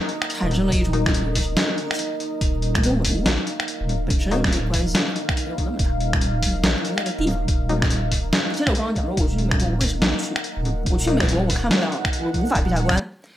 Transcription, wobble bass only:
0, 0, Header, 1, 2, 480
1, 0, Start_track
1, 0, Key_signature, -6, "minor"
1, 0, Tempo, 422535
1, 820, Time_signature, 4, 2, 24, 8
1, 14763, End_track
2, 0, Start_track
2, 0, Title_t, "Wobble bass"
2, 0, Program_c, 0, 39
2, 487, Note_on_c, 0, 27, 97
2, 808, Note_off_c, 0, 27, 0
2, 820, Note_on_c, 0, 27, 100
2, 1768, Note_off_c, 0, 27, 0
2, 2739, Note_on_c, 0, 27, 100
2, 3688, Note_off_c, 0, 27, 0
2, 3701, Note_on_c, 0, 34, 93
2, 3836, Note_off_c, 0, 34, 0
2, 4327, Note_on_c, 0, 27, 96
2, 4649, Note_off_c, 0, 27, 0
2, 4660, Note_on_c, 0, 27, 101
2, 5608, Note_off_c, 0, 27, 0
2, 6580, Note_on_c, 0, 27, 101
2, 7528, Note_off_c, 0, 27, 0
2, 7539, Note_on_c, 0, 34, 88
2, 7675, Note_off_c, 0, 34, 0
2, 8165, Note_on_c, 0, 27, 93
2, 8487, Note_off_c, 0, 27, 0
2, 8499, Note_on_c, 0, 27, 103
2, 9448, Note_off_c, 0, 27, 0
2, 10420, Note_on_c, 0, 27, 97
2, 11368, Note_off_c, 0, 27, 0
2, 11380, Note_on_c, 0, 34, 91
2, 11515, Note_off_c, 0, 34, 0
2, 12008, Note_on_c, 0, 27, 94
2, 12329, Note_off_c, 0, 27, 0
2, 12341, Note_on_c, 0, 27, 100
2, 13289, Note_off_c, 0, 27, 0
2, 14260, Note_on_c, 0, 27, 101
2, 14763, Note_off_c, 0, 27, 0
2, 14763, End_track
0, 0, End_of_file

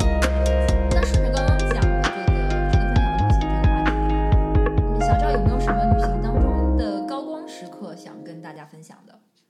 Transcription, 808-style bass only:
0, 0, Header, 1, 2, 480
1, 0, Start_track
1, 0, Tempo, 454545
1, 1204, Time_signature, 4, 2, 24, 8
1, 9039, End_track
2, 0, Start_track
2, 0, Title_t, "808-style bass"
2, 0, Program_c, 0, 38
2, 3, Note_on_c, 0, 36, 107
2, 695, Note_off_c, 0, 36, 0
2, 723, Note_on_c, 0, 36, 105
2, 954, Note_off_c, 0, 36, 0
2, 965, Note_on_c, 0, 36, 102
2, 1195, Note_off_c, 0, 36, 0
2, 1204, Note_on_c, 0, 31, 109
2, 1550, Note_off_c, 0, 31, 0
2, 1563, Note_on_c, 0, 31, 103
2, 1909, Note_off_c, 0, 31, 0
2, 1923, Note_on_c, 0, 31, 107
2, 2154, Note_off_c, 0, 31, 0
2, 2403, Note_on_c, 0, 31, 110
2, 2864, Note_off_c, 0, 31, 0
2, 2885, Note_on_c, 0, 31, 103
2, 3115, Note_off_c, 0, 31, 0
2, 3124, Note_on_c, 0, 32, 107
2, 3364, Note_on_c, 0, 44, 103
2, 3379, Note_off_c, 0, 32, 0
2, 3478, Note_off_c, 0, 44, 0
2, 3483, Note_on_c, 0, 32, 101
2, 3829, Note_off_c, 0, 32, 0
2, 3843, Note_on_c, 0, 32, 106
2, 4534, Note_off_c, 0, 32, 0
2, 4562, Note_on_c, 0, 32, 100
2, 4794, Note_off_c, 0, 32, 0
2, 4804, Note_on_c, 0, 32, 103
2, 5034, Note_off_c, 0, 32, 0
2, 5043, Note_on_c, 0, 29, 112
2, 5389, Note_off_c, 0, 29, 0
2, 5404, Note_on_c, 0, 29, 107
2, 5644, Note_on_c, 0, 31, 103
2, 5660, Note_off_c, 0, 29, 0
2, 5758, Note_off_c, 0, 31, 0
2, 5763, Note_on_c, 0, 29, 108
2, 6224, Note_off_c, 0, 29, 0
2, 6243, Note_on_c, 0, 29, 108
2, 6704, Note_off_c, 0, 29, 0
2, 6724, Note_on_c, 0, 36, 108
2, 7170, Note_off_c, 0, 36, 0
2, 9039, End_track
0, 0, End_of_file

